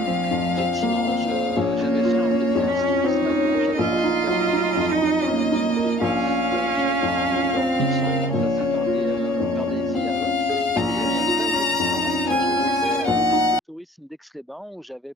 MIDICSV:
0, 0, Header, 1, 4, 480
1, 0, Start_track
1, 0, Key_signature, -5, "minor"
1, 0, Tempo, 745342
1, 1003, Time_signature, 3, 2, 24, 8
1, 4364, Tempo, 784314
1, 5324, Tempo, 810811
1, 6764, Tempo, 764331
1, 8531, End_track
2, 0, Start_track
2, 0, Title_t, "Violin"
2, 0, Program_c, 0, 40
2, 0, Note_on_c, 0, 77, 50
2, 1005, Note_on_c, 0, 73, 50
2, 1015, Note_off_c, 0, 77, 0
2, 2443, Note_off_c, 0, 73, 0
2, 2446, Note_on_c, 0, 75, 53
2, 3855, Note_off_c, 0, 75, 0
2, 3886, Note_on_c, 0, 77, 51
2, 5302, Note_off_c, 0, 77, 0
2, 5323, Note_on_c, 0, 73, 39
2, 6262, Note_off_c, 0, 73, 0
2, 6289, Note_on_c, 0, 77, 54
2, 6760, Note_on_c, 0, 82, 75
2, 6769, Note_off_c, 0, 77, 0
2, 7712, Note_off_c, 0, 82, 0
2, 7715, Note_on_c, 0, 80, 62
2, 8188, Note_off_c, 0, 80, 0
2, 8201, Note_on_c, 0, 78, 79
2, 8531, Note_off_c, 0, 78, 0
2, 8531, End_track
3, 0, Start_track
3, 0, Title_t, "Cello"
3, 0, Program_c, 1, 42
3, 43, Note_on_c, 1, 53, 63
3, 523, Note_off_c, 1, 53, 0
3, 1008, Note_on_c, 1, 58, 70
3, 1723, Note_on_c, 1, 61, 69
3, 1732, Note_off_c, 1, 58, 0
3, 1971, Note_on_c, 1, 63, 77
3, 1981, Note_off_c, 1, 61, 0
3, 2443, Note_off_c, 1, 63, 0
3, 2447, Note_on_c, 1, 65, 83
3, 3167, Note_on_c, 1, 63, 70
3, 3177, Note_off_c, 1, 65, 0
3, 3412, Note_on_c, 1, 58, 66
3, 3421, Note_off_c, 1, 63, 0
3, 3878, Note_off_c, 1, 58, 0
3, 3882, Note_on_c, 1, 61, 76
3, 4849, Note_on_c, 1, 60, 62
3, 4858, Note_off_c, 1, 61, 0
3, 5325, Note_off_c, 1, 60, 0
3, 5329, Note_on_c, 1, 58, 53
3, 6265, Note_off_c, 1, 58, 0
3, 6780, Note_on_c, 1, 61, 51
3, 7019, Note_on_c, 1, 63, 57
3, 7028, Note_off_c, 1, 61, 0
3, 7253, Note_on_c, 1, 61, 51
3, 7262, Note_off_c, 1, 63, 0
3, 7493, Note_on_c, 1, 63, 55
3, 7502, Note_off_c, 1, 61, 0
3, 7735, Note_on_c, 1, 65, 49
3, 7744, Note_off_c, 1, 63, 0
3, 7958, Note_on_c, 1, 61, 54
3, 7968, Note_off_c, 1, 65, 0
3, 8200, Note_off_c, 1, 61, 0
3, 8210, Note_on_c, 1, 63, 53
3, 8531, Note_off_c, 1, 63, 0
3, 8531, End_track
4, 0, Start_track
4, 0, Title_t, "Felt piano"
4, 0, Program_c, 2, 0
4, 0, Control_c, 2, 64, 127
4, 0, Note_on_c, 2, 34, 51
4, 0, Note_on_c, 2, 60, 40
4, 0, Note_on_c, 2, 65, 34
4, 49, Note_off_c, 2, 60, 0
4, 49, Note_on_c, 2, 60, 36
4, 143, Note_off_c, 2, 65, 0
4, 199, Note_on_c, 2, 41, 38
4, 303, Note_off_c, 2, 60, 0
4, 371, Note_on_c, 2, 60, 38
4, 457, Note_off_c, 2, 41, 0
4, 531, Note_on_c, 2, 58, 37
4, 623, Note_off_c, 2, 60, 0
4, 687, Note_off_c, 2, 58, 0
4, 691, Note_on_c, 2, 60, 34
4, 846, Note_on_c, 2, 72, 45
4, 942, Note_off_c, 2, 60, 0
4, 979, Note_off_c, 2, 34, 0
4, 1004, Note_off_c, 2, 72, 0
4, 1008, Note_on_c, 2, 34, 53
4, 1013, Control_c, 2, 64, 0
4, 1130, Control_c, 2, 64, 127
4, 1167, Note_on_c, 2, 61, 38
4, 1320, Note_on_c, 2, 65, 42
4, 1419, Note_off_c, 2, 61, 0
4, 1485, Note_on_c, 2, 61, 40
4, 1576, Note_off_c, 2, 65, 0
4, 1646, Note_on_c, 2, 41, 43
4, 1739, Note_off_c, 2, 61, 0
4, 1809, Note_on_c, 2, 61, 35
4, 1900, Note_off_c, 2, 41, 0
4, 1960, Note_on_c, 2, 60, 44
4, 2061, Note_off_c, 2, 61, 0
4, 2120, Note_off_c, 2, 60, 0
4, 2121, Note_on_c, 2, 61, 43
4, 2281, Note_on_c, 2, 70, 44
4, 2377, Note_off_c, 2, 61, 0
4, 2418, Note_off_c, 2, 34, 0
4, 2438, Note_on_c, 2, 34, 55
4, 2441, Note_off_c, 2, 70, 0
4, 2453, Control_c, 2, 64, 0
4, 2541, Control_c, 2, 64, 127
4, 2601, Note_on_c, 2, 63, 41
4, 2756, Note_on_c, 2, 54, 42
4, 2858, Note_off_c, 2, 63, 0
4, 2917, Note_on_c, 2, 63, 41
4, 3016, Note_off_c, 2, 54, 0
4, 3071, Note_on_c, 2, 41, 41
4, 3177, Note_off_c, 2, 63, 0
4, 3232, Note_on_c, 2, 63, 38
4, 3333, Note_off_c, 2, 41, 0
4, 3395, Note_on_c, 2, 61, 44
4, 3492, Note_off_c, 2, 63, 0
4, 3556, Note_on_c, 2, 63, 38
4, 3558, Note_off_c, 2, 61, 0
4, 3713, Note_on_c, 2, 70, 45
4, 3812, Note_off_c, 2, 63, 0
4, 3851, Note_off_c, 2, 34, 0
4, 3872, Note_on_c, 2, 34, 53
4, 3875, Note_off_c, 2, 70, 0
4, 3890, Control_c, 2, 64, 0
4, 4003, Control_c, 2, 64, 127
4, 4029, Note_on_c, 2, 61, 42
4, 4196, Note_on_c, 2, 65, 38
4, 4293, Note_off_c, 2, 61, 0
4, 4363, Note_on_c, 2, 61, 39
4, 4456, Note_off_c, 2, 65, 0
4, 4516, Note_on_c, 2, 41, 38
4, 4616, Note_off_c, 2, 61, 0
4, 4680, Note_on_c, 2, 61, 29
4, 4774, Note_off_c, 2, 41, 0
4, 4836, Note_on_c, 2, 60, 32
4, 4936, Note_off_c, 2, 61, 0
4, 4988, Note_on_c, 2, 49, 31
4, 4998, Note_off_c, 2, 60, 0
4, 5152, Note_on_c, 2, 70, 35
4, 5252, Note_off_c, 2, 49, 0
4, 5295, Note_off_c, 2, 34, 0
4, 5318, Note_off_c, 2, 70, 0
4, 5318, Note_on_c, 2, 34, 38
4, 5334, Control_c, 2, 64, 0
4, 5442, Control_c, 2, 64, 127
4, 5479, Note_on_c, 2, 61, 31
4, 5631, Note_on_c, 2, 65, 28
4, 5732, Note_off_c, 2, 61, 0
4, 5794, Note_on_c, 2, 61, 32
4, 5888, Note_off_c, 2, 65, 0
4, 5949, Note_on_c, 2, 41, 30
4, 6053, Note_off_c, 2, 61, 0
4, 6112, Note_on_c, 2, 61, 29
4, 6213, Note_off_c, 2, 41, 0
4, 6273, Note_on_c, 2, 60, 29
4, 6374, Note_off_c, 2, 61, 0
4, 6432, Note_on_c, 2, 61, 30
4, 6439, Note_off_c, 2, 60, 0
4, 6595, Note_on_c, 2, 68, 35
4, 6694, Note_off_c, 2, 61, 0
4, 6736, Note_off_c, 2, 34, 0
4, 6754, Note_on_c, 2, 34, 53
4, 6757, Note_off_c, 2, 68, 0
4, 6775, Control_c, 2, 64, 0
4, 6864, Control_c, 2, 64, 127
4, 6915, Note_on_c, 2, 61, 39
4, 7074, Note_on_c, 2, 65, 38
4, 7176, Note_off_c, 2, 61, 0
4, 7239, Note_on_c, 2, 61, 42
4, 7335, Note_off_c, 2, 65, 0
4, 7404, Note_on_c, 2, 41, 37
4, 7498, Note_off_c, 2, 61, 0
4, 7560, Note_on_c, 2, 61, 35
4, 7660, Note_off_c, 2, 41, 0
4, 7721, Note_on_c, 2, 60, 38
4, 7817, Note_off_c, 2, 61, 0
4, 7882, Note_off_c, 2, 60, 0
4, 7889, Note_on_c, 2, 61, 34
4, 8047, Note_on_c, 2, 70, 40
4, 8141, Note_off_c, 2, 61, 0
4, 8173, Note_off_c, 2, 34, 0
4, 8204, Note_off_c, 2, 70, 0
4, 8207, Note_on_c, 2, 34, 52
4, 8215, Control_c, 2, 64, 0
4, 8330, Control_c, 2, 64, 127
4, 8364, Note_on_c, 2, 63, 42
4, 8531, Note_off_c, 2, 34, 0
4, 8531, Note_off_c, 2, 63, 0
4, 8531, End_track
0, 0, End_of_file